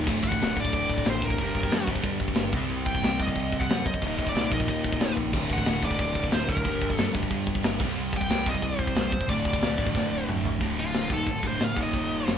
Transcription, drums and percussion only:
0.07 kick, crash
0.24 kick
0.32 kick
0.41 snare, crash
0.57 kick
0.65 kick
0.73 kick, crash
0.89 kick
0.98 kick
1.05 snare, crash
1.22 kick
1.30 kick
1.38 kick, crash
1.55 kick
1.63 kick
1.71 snare, crash
1.88 kick
1.96 kick
2.02 kick, crash
2.20 kick
2.28 kick
2.35 snare, crash
2.53 kick
2.68 crash
2.86 kick
2.95 kick
3.03 snare, crash
3.20 kick
3.28 kick
3.35 kick, crash
3.52 kick
3.61 kick
3.69 snare, crash
3.86 kick
3.94 kick
4.02 kick, crash
4.19 kick
4.27 kick
4.36 snare, crash
4.52 kick
4.60 kick
4.68 kick, crash
4.84 kick
4.93 kick
5.00 snare, crash
5.17 kick
5.33 kick, crash
5.50 kick
5.58 kick
5.65 snare, crash
5.83 kick
5.91 kick
5.99 kick, crash
6.15 kick
6.24 kick
6.31 snare, crash
6.49 kick
6.57 kick
6.64 kick, crash
6.82 kick
6.90 kick
6.98 snare, crash
7.15 kick
7.23 kick
7.31 kick, crash
7.47 kick
7.55 kick
7.63 snare, crash
7.80 kick, crash
7.96 crash
8.13 kick
8.21 kick
8.29 snare, crash
8.46 kick
8.54 kick
8.62 kick, crash
8.79 kick
8.87 kick
8.95 snare, crash
9.12 kick
9.21 kick
9.29 kick, crash
9.45 kick
9.53 kick
9.62 snare, crash
9.78 kick
9.87 kick
9.95 kick, snare
10.29 mid tom
10.45 floor tom
10.61 kick, crash
10.93 snare, crash
11.10 kick
11.27 kick, crash
11.43 kick
11.60 snare, crash
11.77 kick
11.93 kick, crash
12.27 snare, crash

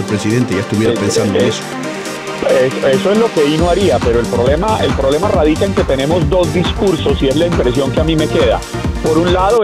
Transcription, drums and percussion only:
0.08 closed hi-hat
0.19 closed hi-hat
0.30 open hi-hat
0.41 closed hi-hat
0.52 closed hi-hat
0.63 closed hi-hat
0.74 open hi-hat
0.85 closed hi-hat
0.96 closed hi-hat
1.07 closed hi-hat
1.18 open hi-hat
1.29 closed hi-hat
1.40 closed hi-hat
1.51 closed hi-hat
1.62 open hi-hat
1.73 closed hi-hat
1.83 closed hi-hat
1.94 closed hi-hat
2.05 open hi-hat
2.16 closed hi-hat
2.27 closed hi-hat
2.38 closed hi-hat
2.49 open hi-hat
2.60 closed hi-hat
2.71 closed hi-hat
2.82 closed hi-hat
2.93 open hi-hat
3.04 closed hi-hat
3.15 closed hi-hat
3.26 closed hi-hat
3.37 open hi-hat
3.48 open hi-hat
3.59 kick, closed hi-hat, crash
3.70 closed hi-hat
3.81 open hi-hat, ride
3.92 closed hi-hat
4.02 kick, clap, closed hi-hat
4.13 closed hi-hat
4.24 open hi-hat, ride
4.35 closed hi-hat
4.46 kick, closed hi-hat
4.57 closed hi-hat
4.68 open hi-hat, ride
4.79 closed hi-hat
4.90 kick, clap, closed hi-hat
5.01 closed hi-hat
5.12 open hi-hat, ride
5.23 closed hi-hat
5.34 kick, closed hi-hat
5.45 closed hi-hat
5.56 open hi-hat, ride
5.67 closed hi-hat
5.78 kick, clap, closed hi-hat
5.89 open hi-hat
6.00 open hi-hat, ride
6.11 closed hi-hat
6.22 kick, closed hi-hat
6.32 closed hi-hat
6.43 open hi-hat, ride
6.54 closed hi-hat
6.65 kick, clap, closed hi-hat
6.76 closed hi-hat
6.87 open hi-hat, ride
6.98 closed hi-hat
7.09 kick, closed hi-hat
7.20 closed hi-hat
7.31 open hi-hat, ride
7.42 closed hi-hat
7.53 kick, clap, closed hi-hat
7.64 closed hi-hat
7.75 open hi-hat, ride
7.86 closed hi-hat
7.97 kick, closed hi-hat
8.08 closed hi-hat
8.19 open hi-hat, ride
8.30 closed hi-hat
8.40 kick, clap, closed hi-hat
8.51 closed hi-hat
8.62 open hi-hat, ride
8.73 closed hi-hat
8.84 kick, closed hi-hat
8.95 closed hi-hat
9.06 open hi-hat, ride
9.17 closed hi-hat
9.28 kick, clap, closed hi-hat
9.39 open hi-hat
9.50 open hi-hat, ride

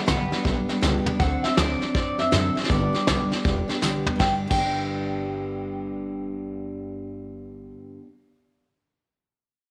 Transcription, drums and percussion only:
0.08 snare, hi-hat pedal
0.32 snare
0.45 kick, snare
0.69 snare
0.82 snare, hi-hat pedal
1.06 floor tom
1.20 kick, snare
1.44 snare
1.57 snare, hi-hat pedal
1.82 snare
1.95 kick, snare
2.19 snare
2.32 snare, hi-hat pedal
2.57 snare
2.64 snare
2.70 kick, snare
2.94 snare
3.07 snare, hi-hat pedal
3.32 snare
3.45 kick, snare
3.69 snare
3.82 snare, hi-hat pedal
4.07 floor tom
4.20 kick, snare
4.51 kick, crash

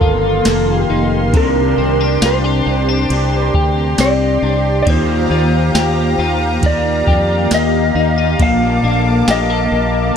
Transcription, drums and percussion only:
0.01 kick
0.45 snare, ride, tambourine
1.34 kick, ride
2.22 snare, ride, tambourine
3.10 ride
3.54 kick
3.98 snare, ride, tambourine
4.87 kick, ride
5.75 snare, ride, tambourine
6.63 kick, ride
7.07 kick
7.51 snare, ride, tambourine
8.40 kick, ride
9.28 snare, ride, tambourine

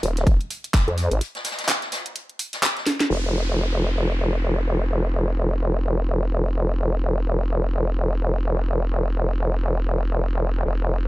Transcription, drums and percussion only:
0.03 closed hi-hat, open hi-hat
0.17 snare, closed hi-hat
0.26 kick, closed hi-hat
0.41 closed hi-hat
0.50 closed hi-hat, open hi-hat
0.64 closed hi-hat
0.73 kick, snare, clap, closed hi-hat
0.88 closed hi-hat
0.97 snare, closed hi-hat, open hi-hat
1.11 closed hi-hat
1.21 closed hi-hat
1.35 snare, closed hi-hat
1.44 snare, closed hi-hat, open hi-hat
1.52 snare, closed hi-hat
1.59 snare, closed hi-hat
1.63 snare, closed hi-hat
1.68 snare, clap, closed hi-hat
1.82 snare, closed hi-hat
1.92 snare, closed hi-hat, open hi-hat
2.06 closed hi-hat
2.16 closed hi-hat
2.29 closed hi-hat
2.39 open hi-hat
2.53 snare, closed hi-hat
2.63 snare, clap, closed hi-hat
2.77 snare, closed hi-hat
2.86 snare, closed hi-hat, open hi-hat
3.00 snare, closed hi-hat
3.72 snare
3.95 snare
4.05 closed hi-hat
4.76 snare
5.13 snare
5.46 closed hi-hat
5.61 snare
5.70 closed hi-hat
5.83 snare
5.94 closed hi-hat
6.17 closed hi-hat
6.41 closed hi-hat
6.55 snare
6.65 closed hi-hat
6.78 snare
6.88 closed hi-hat
7.12 closed hi-hat
7.35 closed hi-hat
7.50 snare
7.59 closed hi-hat
7.72 snare
7.82 closed hi-hat
8.06 closed hi-hat
8.20 closed hi-hat
8.30 closed hi-hat
8.53 snare, closed hi-hat
8.77 closed hi-hat
8.91 snare
9.00 closed hi-hat
9.24 closed hi-hat
9.39 snare
9.48 closed hi-hat
9.62 snare
9.72 closed hi-hat
9.95 closed hi-hat
10.19 closed hi-hat
10.33 snare
10.42 closed hi-hat
10.56 snare
10.66 closed hi-hat
10.80 closed hi-hat
10.89 closed hi-hat

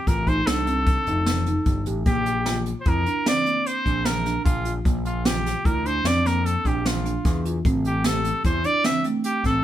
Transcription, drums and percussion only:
0.07 kick, snare, closed hi-hat
0.27 kick, closed hi-hat
0.47 snare, closed hi-hat
0.67 closed hi-hat
0.86 kick, closed hi-hat
1.07 closed hi-hat
1.26 snare, closed hi-hat
1.46 closed hi-hat
1.66 kick, closed hi-hat
1.86 closed hi-hat
2.06 kick, closed hi-hat
2.26 closed hi-hat
2.46 snare, closed hi-hat
2.66 closed hi-hat
2.86 kick, closed hi-hat
3.06 closed hi-hat
3.26 snare, closed hi-hat
3.46 closed hi-hat
3.66 closed hi-hat
3.86 kick, closed hi-hat
4.05 snare, closed hi-hat
4.26 snare, closed hi-hat
4.46 kick, closed hi-hat
4.65 closed hi-hat
4.85 kick, closed hi-hat
5.05 closed hi-hat
5.25 snare, closed hi-hat
5.46 snare, closed hi-hat
5.65 kick, closed hi-hat
5.86 closed hi-hat
6.05 snare, closed hi-hat
6.26 snare, closed hi-hat
6.46 closed hi-hat
6.65 kick, closed hi-hat
6.86 snare, closed hi-hat
7.06 closed hi-hat
7.25 kick, snare, closed hi-hat
7.45 closed hi-hat
7.65 kick, closed hi-hat
7.85 closed hi-hat
8.04 snare, closed hi-hat
8.25 closed hi-hat
8.44 kick, closed hi-hat
8.64 closed hi-hat
8.84 snare, closed hi-hat
9.04 closed hi-hat
9.24 closed hi-hat
9.44 kick, snare, closed hi-hat

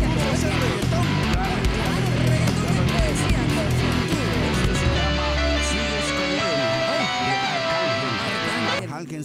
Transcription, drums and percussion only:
0.20 ride
0.41 ride
0.62 ride
0.82 snare, ride
0.94 snare
1.03 ride
1.23 ride
1.33 kick
1.45 ride
1.65 kick, ride
1.85 ride
2.06 ride
2.27 ride
2.47 snare, ride
2.58 snare
2.68 ride
2.89 ride
2.99 kick
3.09 ride
3.29 kick, ride
3.49 ride
3.71 ride
3.92 ride
4.12 snare, ride
4.23 snare
4.33 ride
4.54 ride
4.64 kick
4.75 high tom
4.85 floor tom

